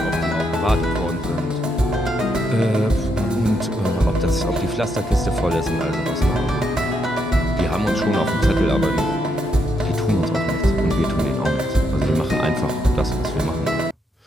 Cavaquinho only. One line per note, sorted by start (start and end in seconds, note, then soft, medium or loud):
0.00 0.12 G5 medium
0.12 0.22 G#5 medium
0.22 0.31 E5 medium
0.31 0.40 B4 medium
0.40 0.53 G#4 medium
0.53 0.67 A4 medium
0.69 0.82 G#4 medium
0.83 0.91 B4 medium
1.94 2.07 C5 medium
2.06 2.19 F5 loud
2.20 2.34 D#5 medium
2.35 3.14 E5 medium
5.51 5.65 A5 medium
5.66 5.80 G#5 medium
5.81 5.93 F5 medium
5.93 6.07 E5 medium
6.06 6.20 C#5 medium
6.22 6.35 D5 medium
6.36 6.49 C5 medium
6.49 6.61 D5 medium
6.62 6.76 D#5 medium
6.77 6.90 E5 loud
6.91 7.04 G#4 medium
7.04 7.18 B4 medium
7.16 7.31 D5 medium
7.32 7.70 E5 medium
7.72 7.86 D5 medium
7.87 8.00 C5 medium
8.02 8.15 E4 soft
8.13 8.28 G4 medium
8.27 8.41 B4 medium
8.42 8.81 C5 medium
8.83 8.97 B4 medium
8.98 9.14 A4 medium
10.35 10.87 E5 medium
10.90 11.42 D5 medium
11.45 12.25 C5 medium
12.30 12.56 D#5 loud
13.67 13.91 E5 loud